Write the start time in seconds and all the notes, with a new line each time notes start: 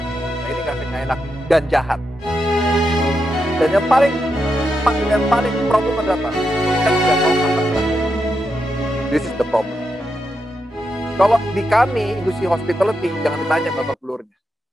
Already playing: B1 B2 E4 B4 E5
0.64 B1 B2
1.05 C#3
1.44 B1 D#3
1.84 B2
2.22 E2 B3 G#4 E5 G#5
2.61 D#5
2.97 C#4 E4 C#5
3.33 F#4 D#5 F#5
3.67 D#2 B3 E4 E5
4.00 B3
4.33 C#2 C#4 D#4 A4 D#5 F#5
4.67 D#4
5.00 C#4 E4 G#4 C#5
5.34 A4
5.66 B1 E4 E5
5.99 D#4
6.31 A1 C#4 F#4 A4 E5 F#5
6.67 B4
7.01 A4 C#5
7.39 D#5
7.75 C#2 B3 E4 E5
8.12 A3
8.49 B1 G#3 C#4 G#4 C#5 E5
9.26 B3 E4 B4
9.64 D#4
10.01 B1 C#4 D#5
10.37 B3
10.73 G#1 B3 E4 G#4 E5 G#5
11.48 E4 E5
11.84 C#4 F#4 F#5
12.21 B3 E4 F#4 E5 G#5
12.61 G#5
13.02 G#1 D4 E4 B4 B5
13.38 C#4
13.73 B3 D4 F#5